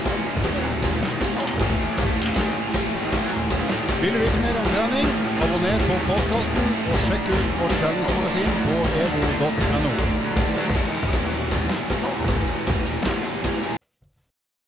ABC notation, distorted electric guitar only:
X:1
M:4/4
L:1/8
Q:1/4=157
K:A
V:1 name="Distorted electric guitar" clef=bass
[E,,B,,E,]2 [E,,B,,E,] [E,,B,,E,] [E,,B,,E,]2 [E,,B,,E,] [E,,B,,E,] | [A,,E,A,]2 [A,,E,A,] [A,,E,A,] [A,,E,A,]2 [A,,E,A,] [A,,E,A,] | [A,,E,A,]2 [A,,E,A,] [A,,E,A,] [=C,=G,=C]2 [=G,,D,G,] [G,,D,G,] | [A,,E,A,]2 [A,,E,A,] [A,,E,A,] [A,,E,A,]2 [A,,E,A,] [A,,E,A,] |
[A,,E,A,]2 [A,,E,A,] [A,,E,A,] [D,A,D]2 [E,,B,,E,] [E,,B,,E,] | [D,A,D]2 [D,A,D] [D,A,D] [D,A,D]2 [D,A,D] [D,A,D] | [D,A,D]2 [D,A,D] [D,A,D] [D,A,D]2 [D,A,D] [D,A,D] | [E,,B,,E,]2 [E,,B,,E,] [B,,E,] [E,,B,,E,]2 [E,,B,,E,] [B,,E,] |
[E,,B,,E,]2 [E,,B,,E,] [B,,E,] [E,,B,,E,]2 [E,,B,,E,] [B,,E,] |]